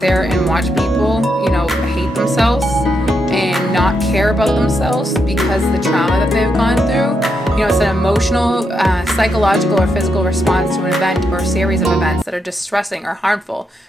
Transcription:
Already playing: D#3 F#3 A#3 C4 C#4 D#4 F4 F#4 A#4 C#5 A#5 C#6 F6 F#6
0.00 closed hi-hat
0.08 A#1, kick
0.16 closed hi-hat
0.30 C2 D#3 A#3 F4 F#4 C#5, kick, closed hi-hat
0.47 closed hi-hat
0.62 closed hi-hat
0.76 C#2 B2 C#3 E3 G#3 B3 C#4 D#4 E4 C#5, kick, closed hi-hat
1.23 B5, closed hi-hat
1.47 B1, kick
1.70 C#2, clap, closed hi-hat
2.15 C#3 B3 D#4 E4 C#5, closed hi-hat
2.39 B1, kick
2.62 G#5, closed hi-hat
2.85 D#4 B4
3.07 C#3 B3 D#4 E4 G#4 C#5, kick, closed hi-hat
3.31 A#3 F#4
3.54 clap, closed hi-hat
3.77 G#1 G#3 E4, kick
4.00 C2, open hi-hat
4.45 C#2 C#3 B3 D#4 E4 G#4, closed hi-hat
4.93 closed hi-hat
5.16 B1, kick
5.39 C#2 A#3 F#4, clap, closed hi-hat
5.62 B3 G#4
5.84 C#3 B3 D#4 E4 A#4 B4 C#6, closed hi-hat
6.08 B1 C#4 A#4 A#5, kick
6.31 B3 G#4 G#5, closed hi-hat
6.54 G#3 E4 F#5
6.76 C#3 B3 E4 C#5 D#5 E5, kick, closed hi-hat
7.23 E5 B5, clap, closed hi-hat
7.47 G#1, kick
7.52 D#6
7.68 D#2 D#3 F#3 A#3 C#4 D#4 F4 F#4 C#5, kick, open hi-hat
8.16 kick, closed hi-hat
8.62 closed hi-hat
8.85 D#2, kick
9.08 C#2, clap, closed hi-hat
9.53 D#3 F#3 A#3 D#4 F4 F#4 C#5, closed hi-hat
9.77 D#2 G#3 F4, kick
10.00 A#3 F#4, closed hi-hat
10.45 D#3 A#3 C4 F4 F#4 G#4 C#5 G#5, kick, closed hi-hat
10.70 C#4 A#4
10.93 clap, closed hi-hat
11.16 C#2, kick
11.39 D2, open hi-hat
11.83 D#2 D#3 A#3 F4 F#4 A#4 C6, closed hi-hat

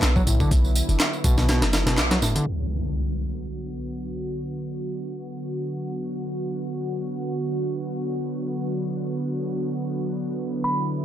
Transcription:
Already playing: D3 F#3 B3 E4
0.02 B1, snare, clap, closed hi-hat, tambourine
0.16 F#3, kick, tambourine
0.27 B1 A2, closed hi-hat, tambourine
0.40 D3, kick, tambourine
0.51 B1, kick, closed hi-hat, tambourine
0.65 tambourine
0.75 closed hi-hat, tambourine
0.89 F#1, closed hi-hat, tambourine
1.00 snare, clap, closed hi-hat, tambourine
1.13 tambourine
1.24 B1 B2, kick, closed hi-hat, tambourine
1.38 B2, snare, tambourine
1.48 B2, snare, closed hi-hat, tambourine
1.62 F#1, snare, closed hi-hat, tambourine
1.73 snare, closed hi-hat, tambourine
1.86 B2, snare, closed hi-hat, tambourine
1.97 B1, snare, clap, closed hi-hat, tambourine
2.10 F#3, snare, closed hi-hat, tambourine
2.22 F#1 A2, snare, tambourine
2.35 D3, closed hi-hat, tambourine
2.46 D3 F#3 B3 F#4, impact
10.27 E4
10.64 B5

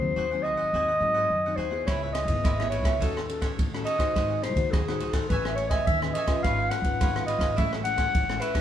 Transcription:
Already playing: G#2 C5
0.00 D#2 F#3 C4 D#4
0.16 D#2 D#3 F#4 G#4 C5 F#5
0.31 F#3 C4 D#4 G#4 C5 F#5
0.42 F#4 G#4 C5 D#5 F#5
0.56 G#1 G#4 C5 F#5
0.73 D#2 G#2 F#3 C4 D#4 F#4 G#4 C5 F#5
0.88 G#4 C5 F#5
1.00 G#2 F#3 C4 D#4, muted cavaquinho stroke
1.14 G#4 C5 F#5
1.30 F#2 D#3
1.46 F#3 C4 D#4 G#4 C5 F#5
1.56 D#2 F#4 G#4 C5 F#5
1.71 B3 E4 G#4 C5 F#5
1.86 C#2 C#3 E4 B4 C#5 E5, kick, cross-stick, ride
2.02 B4 C#5 E5
2.13 D#5, muted cavaquinho stroke, cross-stick, ride
2.25 G#1 B3, kick, ride
2.30 E4 G#4
2.43 G#1 G#2 E4 B4 C#5 E5, kick, cross-stick, ride
2.59 B3 E4 G#4 B4 C#5 E5, cross-stick
2.70 E4 B4 C#5 E5, ride
2.82 C#2 B4 C#5 E5, kick, cross-stick, ride
3.00 D#2 D#3 C#4 D#4 F#4 A4 C#5 F#5, kick, ride
3.16 A4 C#5 F#5, cross-stick
3.29 C#4 F#4 A4, muted cavaquinho stroke, ride
3.41 A4 C#5 F#5, kick, cross-stick, ride
3.59 A1 D#3, kick, ride
3.73 C#4 F#4 A4 C#5 F#5, cross-stick
3.84 D#4 A4 C#5 D#5 F#5, ride
3.98 D#4 F#4 A4 C5 C#5 F#5, kick, cross-stick, ride
4.16 G#1 G#3 F#4 G#4 C5 F#5, kick, cross-stick, ride
4.30 G#4 C5 F#5
4.43 C5, muted cavaquinho stroke, cross-stick, ride
4.54 D#2 D#4 F#4, kick, ride
4.58 C5
4.71 D#2 D#3 F#4 G#4 C5 F#5, kick, cross-stick, ride
4.88 D#4 F#4 G#4 C5 F#5, cross-stick
5.00 F#4 G#4 C5 F#5, ride
5.11 G#1 A4 F#5, kick, cross-stick, ride
5.15 G#4 C5
5.29 A1 A3 C#4 G#4 A4 B4 C#5 E5, kick, ride
5.33 G#5
5.45 C#5 E5 G#5, cross-stick
5.55 C#4 G#4 B4 C#5, muted cavaquinho stroke, ride
5.69 C#5 D#5 E5 G#5, kick, cross-stick, ride
5.87 D#2 E3 E5, kick, ride
6.02 C#4 G#4 B4 C#5 E5 G#5, cross-stick
6.13 A4 C#5 D#5 E5, ride
6.17 G#5
6.28 C#4 F4 B4 C#5 E5 G#5, kick, cross-stick, ride
6.43 G#1 G#3 F4 B4 C#5 F5, kick, cross-stick, ride
6.47 F5
6.59 B4 C#5 F5
6.70 F#5, muted cavaquinho stroke, cross-stick, ride
6.82 G#1 C#4 F4 B4, kick, ride
7.01 G#1 G#3 F4 B4 C#5 F5, kick, cross-stick, ride
7.15 C#4 F4 B4 C#5 F5, cross-stick
7.26 F4 B4 C#5 D#5 F5, ride
7.39 G#1 B4 C#5 F5, kick, cross-stick, ride
7.56 A1 A2 G#3 C#4 E4 A4 C#5 E5 F#5, kick, ride
7.72 A4 C#5 F#5, cross-stick
7.84 G#3 C#4 E4 F#5, muted cavaquinho stroke, ride
7.96 A4 C#5 F#5, kick, cross-stick, ride
8.15 A1 A2, kick, ride
8.29 G#3 C#4 E4 A4 C#5 F#5, cross-stick
8.40 E4 A4 B4 C#5 F#5, ride
8.54 F#3 C#4 D#4 A4 C#5 F#5, kick, cross-stick, ride

